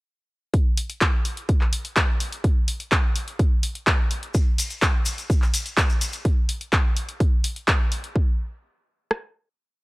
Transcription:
0.54 kick, closed hi-hat
0.77 open hi-hat
0.90 closed hi-hat
1.01 kick, clap, closed hi-hat
1.25 open hi-hat
1.37 closed hi-hat
1.49 kick, closed hi-hat
1.61 clap
1.73 open hi-hat
1.85 closed hi-hat
1.97 kick, clap, closed hi-hat
2.20 open hi-hat
2.32 closed hi-hat
2.44 kick, closed hi-hat
2.68 open hi-hat
2.80 closed hi-hat
2.92 kick, clap, closed hi-hat
3.16 open hi-hat
3.28 closed hi-hat
3.39 kick, closed hi-hat
3.63 open hi-hat
3.75 closed hi-hat
3.87 kick, clap, closed hi-hat
4.11 open hi-hat
4.23 closed hi-hat
4.34 kick, closed hi-hat, maracas
4.58 open hi-hat, maracas
4.70 closed hi-hat, maracas
4.82 kick, clap, closed hi-hat, maracas
5.05 open hi-hat, maracas
5.18 closed hi-hat, maracas
5.30 kick, closed hi-hat, maracas
5.42 clap, maracas
5.54 open hi-hat, maracas
5.66 closed hi-hat, maracas
5.77 kick, clap, closed hi-hat, maracas
5.89 maracas
6.01 open hi-hat, maracas
6.13 closed hi-hat, maracas
6.25 kick, closed hi-hat
6.49 open hi-hat
6.61 closed hi-hat
6.73 kick, clap, closed hi-hat
6.97 open hi-hat
7.09 closed hi-hat
7.20 kick, closed hi-hat
7.44 open hi-hat
7.56 closed hi-hat
7.68 kick, clap, closed hi-hat
7.92 open hi-hat
8.04 closed hi-hat
8.16 kick
9.11 cross-stick

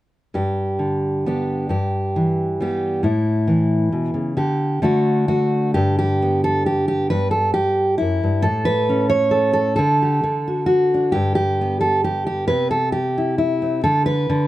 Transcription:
0.34 G2 G4
0.79 D3
1.26 B3 D4 G4
1.69 G2 G4
2.16 E3
2.61 G3 B3 G4
3.03 A2 E4
3.48 E3
3.92 B2
4.14 C#3
4.37 D3 G4
4.82 D3 A3 D4 F#4
5.28 A3 F#4
5.74 G2 G4
5.99 G4
6.22 B3
6.44 A4
6.66 G4
6.88 G4
7.10 G2 B4
7.31 A4
7.54 G4
7.98 F#2 E4
8.23 G2
8.42 A2 A4
8.65 B4
8.89 C#4
9.10 C#5
9.31 A4
9.53 A4
9.76 D3 A4
10.02 G4
10.23 D3
10.48 F#4
10.66 F#4
10.94 D4
11.12 G2 G4
11.35 G4
11.61 B3
11.81 A4
12.04 G4
12.27 G4
12.48 C3 B4
12.71 A4
12.92 G4
13.18 E4
13.38 E4
13.62 C4
13.84 D3 A4
14.06 B4
14.30 D3

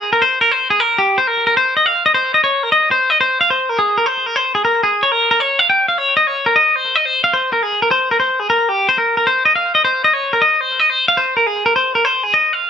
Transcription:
Already playing: G#4
0.13 A#4
0.22 C5
0.41 A#4
0.51 C5
0.70 G#4
0.80 A#4
0.98 G4
1.18 C5
1.27 A#4
1.47 A#4
1.57 C5
1.77 D#5
1.86 F5
2.06 D#5
2.14 C5
2.34 D#5
2.44 C#5
2.63 A#4
2.72 D#5
2.91 C5
3.10 D#5
3.21 C5
3.41 F5
3.50 C5
3.69 A#4
3.79 G#4
3.98 A#4
4.06 C5
4.26 A#4
4.36 C5
4.55 G#4
4.65 A#4
4.83 G#4
5.03 C#5
5.12 A#4
5.31 A#4
5.40 C#5
5.59 F5
5.70 G5
5.88 F5
5.98 C#5
6.17 D#5
6.27 C#5
6.46 A#4
6.56 D#5
6.76 C5
6.96 D#5
7.05 C5
7.24 F5
7.33 C5
7.53 A#4
7.63 G#4
7.82 A#4
7.91 C5
8.11 A#4
8.20 C5
8.40 G#4
8.50 A#4
8.69 G4
8.89 C5
8.98 A#4
9.17 A#4
9.27 C5
9.45 D#5
9.56 F5
9.75 D#5
9.85 C5
10.04 D#5
10.13 C#5
10.33 A#4
10.42 D#5
10.61 C5
10.80 D#5
10.90 C5
11.08 F5
11.17 C5
11.37 A#4
11.47 G#4
11.66 A#4
11.76 C5
11.95 A#4
12.05 C5
12.23 G#4
12.34 D#5
12.53 F5

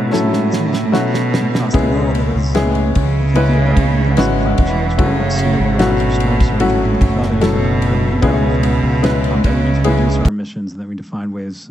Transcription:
Already playing: B2 F#3 A3 C#4 E4 F#4
0.12 A2 F#3 A3 C#4 E4 A4, snare
0.33 snare
0.53 snare
0.73 snare
0.92 B2 F#3 A3 C#4 E4 F#4, snare
1.14 snare
1.34 snare
1.55 snare
1.73 C#2 B2 C#3 G#3 B3 C#4 E4 G#4, kick, ride
2.15 ride
2.35 C#2
2.54 G#3 B3 C#4 E4 G#4, snare, ride
2.75 ride
2.95 C#2 C#3, kick, ride
3.35 G#3 B3 C#4 E4 B4, ride
3.77 C#2, kick, ride
4.17 G#1 G#3 B3 C#4 E4 F#4, snare, ride
4.58 E1 E3, kick, ride
4.98 F#1 C#3 F#3 A3 C#4 E4 F#4, kick, ride
5.39 ride
5.60 G#1
5.78 B2 F#3 A3 C#4 E4 F#4, snare, ride
6.00 ride
6.20 ride
6.40 kick, ride
6.60 A2 F#3 A3 C#4 E4 F#4, ride
7.01 F#1, kick, ride
7.23 snare
7.41 B2 F#3 A3 C#4 E4 A4, snare, ride
7.82 ride
8.22 C#2 B2 C#3 G#3 B3 C#4 E4 G#4, kick, ride
8.63 ride
8.83 C#2
9.02 G#3 B3 C#4 E4 B4, snare, ride
9.24 ride
9.44 C#2 C#3, kick, ride
9.84 G#3 B3 C#4 E4 G#4, ride
10.25 C#2, kick, ride

